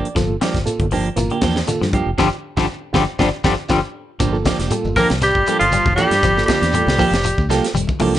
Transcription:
Already playing: D5
0.05 closed hi-hat
0.15 G1 F3 A#3 F4 A4, kick, snare, closed hi-hat, shekere
0.41 F3 G3 A#3 D4 G4, snare, closed hi-hat, high conga, shekere
0.54 G1, kick, snare, closed hi-hat
0.66 A#3 F4 A4, closed hi-hat, high conga, shekere
0.79 G1, kick, closed hi-hat, high conga
0.91 F3 A#3 D4 G4, open hi-hat, low conga, shekere
1.05 closed hi-hat
1.16 G1 E3 A#3 F4 A#4, closed hi-hat, high conga, shekere
1.30 D3 A#3 D4 G4, closed hi-hat
1.41 E2 F3 A#3 D4 G4, kick, snare, closed hi-hat, shekere
1.56 snare
1.66 D3 A#3 F4 A4, closed hi-hat, high conga, shekere
1.81 G2 F3, snare, high conga
1.93 F3 A#3 D4 G4, kick, closed hi-hat, high conga, low conga, shekere
2.07 F1
2.18 G1 D3 F3 G3 D4 F4 G4, kick, snare, high conga, shekere
2.57 G1 D3 F3 G3 D4 F4 G4, kick, snare, high conga, shekere
2.93 G1 D3 F3 G3 D4 F4 G4, kick, snare, high conga, shekere
3.19 G1 D3 F3 G3 D4 F4 G4, kick, snare, high conga, shekere
3.44 G1 D3 F3 G3 D4 F4 G4, kick, snare, high conga, shekere
3.69 G1 D3 F3 G3 D4 F4 G4, kick, snare, high conga, shekere
4.20 G1 F3 A#3 D4 G4, kick, closed hi-hat, shekere
4.33 A#3 F4 A4, shekere
4.45 D3 F3 A#3 D4 G4, kick, snare, closed hi-hat, high conga, shekere
4.59 F1 A#3 D4 G4, snare, closed hi-hat, shekere
4.70 G3 A#3 F4 A4, closed hi-hat, high conga, shekere
4.84 G1, high conga, shekere
4.96 F3 A#3 D4 G4 A#4, kick, open hi-hat, high conga, low conga, shekere
5.10 C2, snare, closed hi-hat, shekere
5.21 G3 G4, muted clean electric guitar stroke, snare, closed hi-hat, high conga, shekere
5.35 G1, kick, shekere
5.46 F3 G3 A#3 D4 F4 G4 A4, closed hi-hat, shekere
5.59 G1 F3 F4, closed hi-hat, shekere
5.71 G3, closed hi-hat, high conga, shekere
5.86 F1, kick, high conga, shekere
5.95 E3 F3 G3 A#3 D4 F4 G4 A4, closed hi-hat, high conga, low conga, shekere
6.11 G2, snare, closed hi-hat, shekere
6.23 G1 F3, kick, closed hi-hat, shekere
6.37 A#3 F4 A4, snare, shekere
6.45 D3 F3 G3 A#3 D4 G4, kick, high conga, shekere
6.50 G4, snare, closed hi-hat
6.62 E2 A#3 D4 G4, snare, closed hi-hat, shekere
6.73 G3 A#3 F4 A4, closed hi-hat, shekere
6.86 C2, snare, high conga, shekere
6.98 F3 A#3 D4 G4, kick, open hi-hat, high conga, low conga, shekere
7.11 F1, snare, closed hi-hat, shekere
7.24 F3, closed hi-hat, shekere
7.38 D2, kick, shekere
7.49 C2 F3 G3 A#3 D4 F4 G4 A4, snare, closed hi-hat, shekere
7.63 snare, closed hi-hat, shekere
7.74 F1 G3, closed hi-hat, high conga, shekere
7.87 kick, high conga, shekere
8.00 C2 E3 F3 A#3 D4 F4 G4 A4, kick, open hi-hat, high conga, low conga, shekere
8.14 A#3 D4 G4, snare, closed hi-hat, shekere

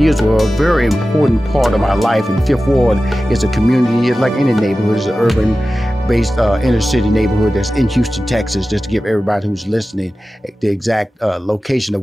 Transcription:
Already playing: A1 A2 G3 A3 E4 G4 A4 B4 D5 E5 A5 D6
0.18 D4, cross-stick, closed hi-hat
0.39 E4
0.91 A2 G3 D4 E4, closed hi-hat
1.28 A1, kick
1.63 A2 G3 A3 D4 E4 G4 B4 C#5, cross-stick, closed hi-hat
1.73 D5
2.01 D4, closed hi-hat
2.35 B1 B2 G3 F#4 B4 F#5, kick
2.40 A4 D5
2.75 G3
3.11 F#4, cross-stick
3.84 G3 D4 F#4
4.19 B2 G3 F#4 A4 D5
4.57 G3 D4 F#4 G4 E5, cross-stick
4.94 D4 F#4 D5
5.15 A4 F#5
5.24 B2 F#3
5.30 B1 A3 D4 A4 B4 F#5, kick, clap, floor tom
5.37 D4 C#5
5.42 F#4

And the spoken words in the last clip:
years were a very important part of my life. And Fifth Ward is a community, it's like any neighborhood, it's an urban based uh, inner city neighborhood that's in Houston, Texas, just to give everybody who's listening the exact uh, location of